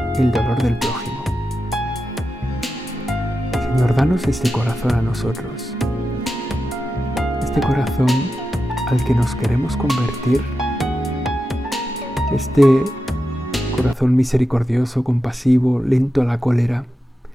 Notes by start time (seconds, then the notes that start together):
Already playing: F1 D#3 G#3 C4 D#4 F4 G#4 F5
0.15 closed hi-hat
0.35 G#5, kick
0.60 muted fingered electric bass stroke, kick, closed hi-hat
0.81 A#5, snare, closed hi-hat
1.06 closed hi-hat
1.26 G#1, kick, closed hi-hat
1.51 closed hi-hat
1.72 A#1 G#5, closed hi-hat
1.96 closed hi-hat
2.17 kick, closed hi-hat
2.42 C2
2.63 snare, closed hi-hat
2.87 closed hi-hat
3.08 G#1 F5, closed hi-hat
3.52 A#1 C#3 A#3 C4 C#4 F4 G#4 F5, kick, closed hi-hat
3.78 closed hi-hat
3.99 kick
4.24 muted fingered electric bass stroke, kick, closed hi-hat
4.45 snare, closed hi-hat
4.69 closed hi-hat
4.90 G#1, kick, closed hi-hat
5.15 closed hi-hat
5.35 closed hi-hat
5.59 closed hi-hat
5.80 A#1 A#3 C4 C#4 F4 G#4, kick, closed hi-hat
6.26 A#5, muted fingered electric bass stroke, snare, closed hi-hat
6.51 C2, kick, closed hi-hat
6.71 F5, closed hi-hat
6.97 C2
7.16 C#2 A#3 C#4 D#4 F4 G#4 F5, kick, closed hi-hat
7.42 closed hi-hat
7.56 G5
7.62 G#5, kick
7.87 muted fingered electric bass stroke, kick, closed hi-hat
8.07 C#5 A#5, snare, closed hi-hat
8.32 closed hi-hat
8.38 F5
8.53 A#1, kick, closed hi-hat
8.70 A5
8.77 A#5, closed hi-hat
8.99 C2, closed hi-hat
9.22 closed hi-hat
9.44 kick, closed hi-hat
9.69 C#2
9.90 C#6, snare, closed hi-hat
10.14 closed hi-hat
10.35 C#2, closed hi-hat
10.60 G#5
10.79 D#2 F#3 A#3 C#4 D#4 F#4 G#4 F#5, kick, closed hi-hat
11.05 closed hi-hat
11.26 G#5, kick
11.50 muted fingered electric bass stroke, kick, closed hi-hat
11.64 A5
11.72 A#4 A#5, snare, closed hi-hat
11.96 closed hi-hat
12.02 C#5
12.17 C#2 A#5, kick, closed hi-hat
12.28 D#5
12.41 closed hi-hat
12.62 G#4 C#6, closed hi-hat
12.86 closed hi-hat
13.08 D#2, kick, closed hi-hat
13.53 G#1 C3 A#3 C4 D#4 F#4 G#4, snare, closed hi-hat
13.78 A#1, kick, closed hi-hat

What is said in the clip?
el dolor del prójimo. Señor, danos este corazón a nosotros, este corazón al que nos queremos convertir, este corazón misericordioso, compasivo, lento a la cólera,